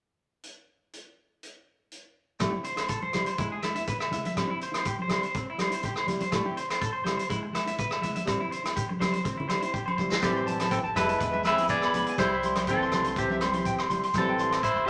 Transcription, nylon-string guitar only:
2.39 G3 C4 E4
2.51 E4
2.76 C4 E4
3.13 G3 C4 E4
3.38 G#3 B3 E4
3.62 G#3 E4
3.75 B3 E4
4.10 G#3 B3 E4
4.35 G3 C4 E4
4.46 C4 E4
4.71 C4 E4
5.08 G3 C4 E4
5.58 G3 C4 E4
5.70 C4 E4
6.06 G3 C4 E4
6.31 G3 C4 E4
6.45 C4 E4
6.69 C4, muted nylon-string guitar stroke
7.04 G3 C4 E4
7.29 G#3 B3 E4
7.52 G#3 B3 E4
7.66 B3 E4
8.01 G#3 B3 E4
8.25 G3 C4 E4
8.37 C4 E4
8.64 C4 E4
8.99 G3 C4 E4
9.48 G3 C4 E4
9.62 C4 E4
9.98 G3 C4 E4
10.22 G3 C4 E4
10.46 G3 C4 E4
10.95 G3 C4
11.08 C4 E4
11.20 G#3 B3 E4
11.43 G#3 B3 E4
11.58 B3 E4
11.94 G#3 B3 E4
12.17 G3 C4 E4
12.43 G3 C4
12.92 G3 C4 E4
13.06 C4 E4
13.42 G3 C4 E4
13.54 C4 E4
13.90 G3 C4 E4
14.15 G3 C4 E4
14.40 G3 C4 E4

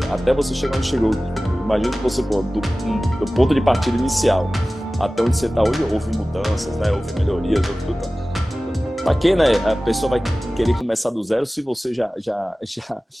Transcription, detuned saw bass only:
Already playing: F1
0.41 F1
0.74 F1
1.36 A1
1.45 G1
2.32 G1
3.36 F#1
4.22 F#1
4.55 A1
5.26 D#1
6.13 D#1
7.17 F1
8.04 F1
8.36 A1
9.07 G1
9.93 G1

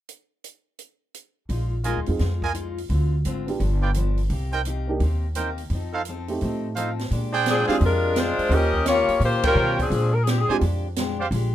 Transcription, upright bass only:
1.49 A#1
1.96 D#2
2.08 F2
2.20 F2
2.90 D2
3.25 G#1
3.60 G1
4.30 C2
5.00 D#2
5.70 F2
6.42 A2
7.11 A#2
7.68 muted upright bass stroke
7.81 F2
8.38 muted upright bass stroke
8.49 D#2
9.08 muted upright bass stroke
9.20 A#2
9.55 B2
9.90 A#2
10.49 muted upright bass stroke
10.61 F2
11.31 A#1

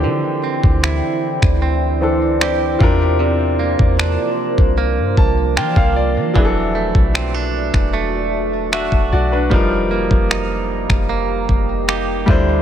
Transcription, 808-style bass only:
0.05 D3
0.64 D2
1.43 D2
2.81 E2
3.80 E2
4.58 C2
4.98 G2
5.18 C2
5.57 E3
5.76 C2
6.16 E3
6.36 E1
6.95 B1
7.74 E1
8.92 E1
9.13 B1
9.52 F1
10.11 F1
10.90 F1
11.49 F1
12.28 D2

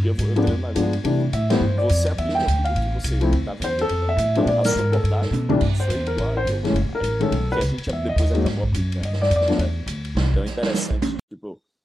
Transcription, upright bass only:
Already playing: G2
0.18 G#2
0.47 F2
0.76 G2
1.04 C3
1.33 A2
1.61 G2
1.90 F2
2.18 E2
2.47 D2
2.75 A1
3.04 C2
3.32 D2
3.49 muted upright bass stroke
3.60 E2
3.90 F2
4.17 A2
4.45 A#2
4.75 G#2
5.03 G2
5.31 B2
5.61 G2
5.89 E2
6.17 A1
6.45 G1
6.73 F#1
6.89 muted upright bass stroke
7.01 A1
7.31 B1
7.59 C#2
7.77 muted upright bass stroke
7.87 E2
8.16 D#2
8.44 G#2
8.72 F#2
9.01 G2
9.30 F2
9.58 E2
9.86 D2
10.15 C2

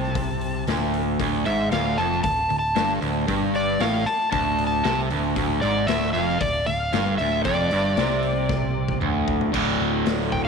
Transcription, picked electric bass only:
Already playing: C2
0.67 D1
1.20 D1
1.46 G#1
1.71 D1
1.98 F1
2.24 D1
2.49 D1
2.76 G1
3.02 D1
3.29 G1
3.80 A1
4.07 muted picked electric bass stroke
4.33 D1
4.85 C2
5.11 D1
5.36 D1
5.63 G#1
5.88 D1
6.15 F1
6.41 D1
6.67 D1
6.93 G1
7.19 D1
7.45 F1
7.72 G1
7.97 C2
9.02 D1
9.54 D1
9.79 D1
10.06 D1
10.32 D1

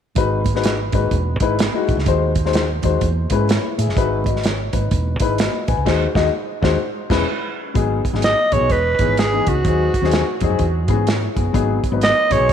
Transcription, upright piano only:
0.16 G#3 D#4 F#4 B4
0.54 G#3 D#4 F#4 B4
0.93 G#3 D#4 F#4 B4
1.40 G#3 D#4 E4 B4
1.73 G#3 D#4 E4 F#4
2.06 G#3 D#4 F#4 C5
2.45 G#3 D#4 F#4 C5
2.83 G#3 D#4 F#4 C5
3.31 G#3 C#4 E4 B4
3.50 E4 C#5
3.78 G#4 E5
3.96 G#3 D#4 F#4 B4
4.26 F#4 D#5
4.45 C#5
4.73 D#4 B4
5.20 G#3 D#4 E4 B4
5.40 F#4
5.68 B4 G#5
5.85 G#3 D#4 F#4 C5
6.14 G#3 D#4 F#4 D#5
6.62 G#3 D#4 F#4 C5
7.09 G#3 C#4 E4 B4
7.74 F#3 B3 D#4 G#4
8.13 F#3 B3 D#4 G#4
8.52 F#3 B3 D#4 G#4
8.99 E3 B3 D#4 G#4
9.32 E3 B3 D#4 G#4
9.66 F#3 C4 D#4 G#4
10.03 F#3 C4 D#4 G#4
10.42 F#3 C4 D#4 G#4
10.88 E3 B3 C#4 G#4
11.07 E4 C#5
11.36 B3 G#4
11.53 F#3 B3 D#4 G#4
11.92 F#3 B3 D#4 B4
12.30 F#3 B3 D#4 G#4

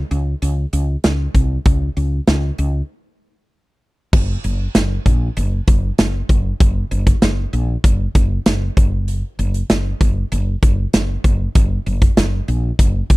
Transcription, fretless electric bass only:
0.11 C#2
0.42 C#2
0.73 C#2
1.04 C#2
1.35 C2
1.66 C#2
1.97 C#2
2.28 C#2
2.59 C#2
4.13 F#1
4.44 F#1
4.75 F#1
5.06 A#1
5.37 F#1
5.68 F#1
5.99 F#1
6.29 F#1
6.60 F#1
6.91 F#1
7.22 F#1
7.53 A#1
7.84 F#1
8.15 F#1
8.46 F#1
8.77 F#1
9.39 F#1
9.70 F#1
10.01 F#1
10.32 F#1
10.63 F#1
10.94 F#1
11.24 F#1
11.55 F#1
11.86 F#1
12.17 F#1
12.48 A#1
12.79 F#1
13.10 F#1

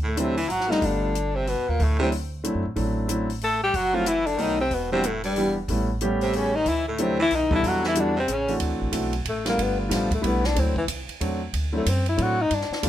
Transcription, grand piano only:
0.16 F#3 A3 C4 D4 E4
0.69 G3 A3 B3 D4 F4
1.99 F#3 A3 C4 D4 E4
2.44 F#3 A3 C4 D4 E4
2.76 F#3 A3 C4 D4 E4
3.08 F#3 A3 C4 D4 E4
3.93 F#3 A3 C4 E4 F#4
4.38 F#3 A3 B3 D#4 A4
4.92 E3 G3 B3 D4 F#4
5.38 E3 G3 B3 D4 G4
5.69 G3 A3 B3 C#4 E4
6.01 G3 A3 B3 C#4 G4
6.99 F#3 A3 C4 D4 E4
7.50 E3 G3 B3 D4 A4
7.94 E3 G3 B3 D4 F#4
8.47 E3 A3 C4 D4 F#4
8.92 E3 A3 C4 D4 F#4
9.45 G3 A3 B3 D4 F4
9.89 G3 A3 B3 D4 F4
10.22 G3 A3 B3 D4 E4
10.54 F#3 A3 C4 D4 E4
11.20 F#3 A3 C4 D4 F#4
11.72 F#3 A3 C4 D4 E4
12.16 F#3 A3 C4 D4 E4
12.83 G3 A3 B3 D4 F4

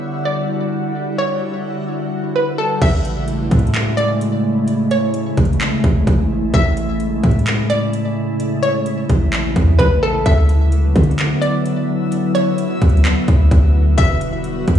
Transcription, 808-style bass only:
2.82 A1
3.51 A2
5.37 A1
5.84 A1
6.07 A1
6.54 A1
7.24 A2
9.10 A1
9.56 E2
9.79 A1
10.26 D2
10.96 D3
12.82 D2
13.28 D2
13.51 D2
13.98 E1
14.68 E2

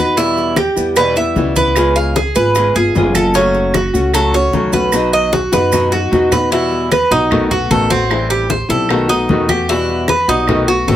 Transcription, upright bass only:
Already playing: E2
0.76 E2
1.36 C#2
2.36 G#1
2.75 G1
2.95 F#1
3.94 C#2
4.53 B1
5.52 F#2
6.12 E2
7.11 B1
7.70 A1
8.69 B1
9.29 E2
10.28 B1
10.88 A1

